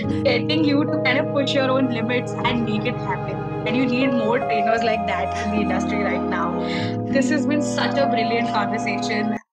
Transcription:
0.00 upright bass F#1, tine electric piano A#2 G#3, saxophone section D#3 G#3 G#4
0.06 tine electric piano C#4 D#4
0.10 tine electric piano A#4
0.50 tine electric piano B4
0.88 tine electric piano D#5
2.41 upright bass C#2
3.65 tine electric piano B4
4.02 tine electric piano C#5
4.40 tine electric piano F5, muted upright bass stroke
4.76 upright bass F2, saxophone section F3 D#4
5.55 tine electric piano G#3 B3 D#4 F4
5.95 tine electric piano G#4
6.53 tine electric piano B4
6.74 upright bass A1
7.09 upright bass A#1, saxophone section D3 B3 G#4, tine electric piano G#3 B3 D4
7.14 tine electric piano F4 B4
7.54 tine electric piano D5
7.94 tine electric piano F5

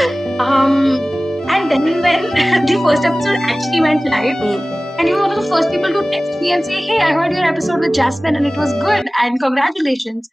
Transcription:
Already playing: nylon-string guitar G2 F4, violin E5
0.09 violin D5
0.25 nylon-string guitar B3
0.54 nylon-string guitar F4
0.85 nylon-string guitar D3
1.13 nylon-string guitar F4
1.43 nylon-string guitar C3, violin E5
1.74 nylon-string guitar G3
2.02 nylon-string guitar G3 E4
2.31 nylon-string guitar B2, violin G5
2.63 nylon-string guitar D4
2.75 violin B5
2.91 nylon-string guitar G3
3.19 nylon-string guitar D4, violin A5
3.50 nylon-string guitar B3
3.63 violin G5
3.80 nylon-string guitar D4
4.07 nylon-string guitar C3, violin F#5
4.39 nylon-string guitar G3
4.53 violin E5
4.71 nylon-string guitar G3 C4
5.02 nylon-string guitar D3, violin D5
5.36 nylon-string guitar B3
5.69 nylon-string guitar G3
6.00 nylon-string guitar B3
6.32 nylon-string guitar G3
6.66 nylon-string guitar B3
6.97 nylon-string guitar D3
7.29 nylon-string guitar F#3
7.62 nylon-string guitar F#3 A3
7.95 nylon-string guitar G2
8.27 nylon-string guitar B3
8.41 violin E5
8.58 nylon-string guitar G3
8.88 nylon-string guitar B3, violin F#5

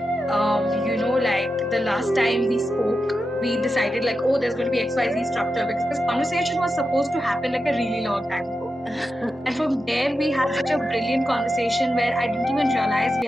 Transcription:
Already playing: harmonium F2 C3, native american-style wooden flute F5
0.24 native american-style wooden flute C#5
0.96 native american-style wooden flute C5
2.07 native american-style wooden flute G4
2.69 native american-style wooden flute G#4
3.26 native american-style wooden flute C5
4.57 native american-style wooden flute C5
5.03 native american-style wooden flute F5
10.17 native american-style wooden flute C#5
10.39 native american-style wooden flute C#5
10.65 native american-style wooden flute G5
10.75 native american-style wooden flute F5
11.81 harmonium F2 C3
12.44 native american-style wooden flute G5
12.49 native american-style wooden flute G#5
12.59 native american-style wooden flute G5

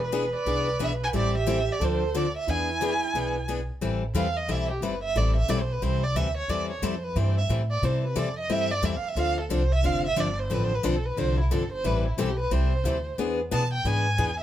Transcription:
Already playing: upright bass E1, soprano saxophone B4
0.04 violin B4
0.12 steel-string acoustic guitar E3 B3 D4 G#4
0.36 violin D5
0.46 upright bass C2, steel-string acoustic guitar E3 B3 D4 G#4
0.79 upright bass B1, steel-string acoustic guitar E3 B3 D4 G#4
0.84 violin E5
1.04 violin G#5
1.13 upright bass A1, steel-string acoustic guitar E3 G3 C4 E4 A4, soprano saxophone G4, violin D5
1.38 violin E5
1.46 steel-string acoustic guitar E3 G3 C4 E4 A4
1.72 violin D5
1.80 upright bass D2, steel-string acoustic guitar D3 F3 C4 D4 A4, soprano saxophone A4
1.84 violin C5
2.15 steel-string acoustic guitar D3 F3 C4 D4 A4, violin D5
2.37 violin E5
2.47 upright bass E2, steel-string acoustic guitar E3 B3 D4 G#4, soprano saxophone E4, violin G#5
2.81 steel-string acoustic guitar E3 B3 D4 G#4
3.14 upright bass B1, steel-string acoustic guitar E3 B3 D4 G#4
3.48 steel-string acoustic guitar E3 B3 D4 G#4
3.81 upright bass A1, steel-string acoustic guitar E3 G3 C4 E4 A4
4.14 upright bass E2, steel-string acoustic guitar E3 G3 C4 E4 A4, violin F5
4.37 violin D#5
4.48 upright bass B1, steel-string acoustic guitar E3 G3 C4 E4 A4, violin E5
4.71 violin G4
4.81 upright bass G1, steel-string acoustic guitar E3 G3 C4 E4 A4, violin B4
5.03 violin E5
5.15 upright bass A1, steel-string acoustic guitar E3 G3 C4 E4 A4, violin D5
5.36 violin E5
5.48 upright bass B1, steel-string acoustic guitar E3 G3 C4 E4 A4, violin D5
5.61 violin C5
5.72 violin B4
5.82 upright bass C2, steel-string acoustic guitar E3 G3 C4 E4 A4, violin C5
6.03 violin D5
6.15 upright bass D2, steel-string acoustic guitar E3 G3 C4 E4 A4, violin E5
6.37 violin C#5
6.48 upright bass E2, steel-string acoustic guitar E3 G3 C4 E4 A4, violin D5
6.71 violin C#5
6.82 upright bass F2, steel-string acoustic guitar E3 G3 C4 E4 A4, violin C5
7.03 violin B4
7.16 upright bass G2, steel-string acoustic guitar E3 G3 C4 E4 A4, violin C5
7.38 violin E5
7.49 upright bass A2, steel-string acoustic guitar E3 G3 C4 E4 A4
7.71 violin D5
7.82 upright bass C3, steel-string acoustic guitar E3 G3 C4 E4 A4, violin C5
8.05 violin B4
8.16 upright bass F2, steel-string acoustic guitar E3 G3 C4 E4 A4, violin D5
8.39 violin D#5
8.49 upright bass G2, steel-string acoustic guitar E3 G3 C4 E4 A4, violin E5
8.71 violin D5
8.82 upright bass E2, steel-string acoustic guitar E3 G3 C4 E4 A4, violin E5
8.97 violin F5
9.03 muted upright bass stroke
9.08 violin E5
9.15 upright bass D2, steel-string acoustic guitar D3 F3 C4 D4 A4, violin F5
9.41 violin A4
9.49 upright bass C2, steel-string acoustic guitar D3 F3 C4 D4 A4, violin C5
9.72 violin E5
9.83 upright bass F1, steel-string acoustic guitar D3 F3 C4 D4 A4, violin F5
10.06 violin E5
10.16 upright bass G1, steel-string acoustic guitar D3 F3 C4 D4 A4, violin D5
10.39 violin C5
10.50 upright bass A1, steel-string acoustic guitar D3 F3 C4 D4 A4
10.54 violin B4
10.64 violin C5
10.75 violin B4
10.83 upright bass B1, steel-string acoustic guitar D3 F3 C4 D4 A4, violin A4
11.06 violin B4
11.17 upright bass C2, steel-string acoustic guitar D3 F3 C4 D4 A4, violin C5
11.40 violin E4
11.51 upright bass G1, steel-string acoustic guitar D3 F3 C4 D4 A4, violin A4
11.72 violin C5
11.84 upright bass A1, steel-string acoustic guitar E3 G3 C4 E4 A4, violin B4
12.07 violin E4
12.17 upright bass B1, steel-string acoustic guitar E3 G3 C4 E4 A4, violin G4
12.39 violin B4
12.51 upright bass C2, steel-string acoustic guitar E3 G3 C4 E4 A4, violin C5
12.84 upright bass D2, steel-string acoustic guitar E3 G3 C4 E4 A4
13.18 upright bass E2, steel-string acoustic guitar E3 B3 D4 G#4
13.51 upright bass B2, steel-string acoustic guitar E3 B3 D4 G#4, violin A5
13.73 violin G5
13.85 upright bass G#2, steel-string acoustic guitar E3 B3 D4 G#4, violin G#5
14.18 upright bass E2, steel-string acoustic guitar E3 B3 D4 G#4

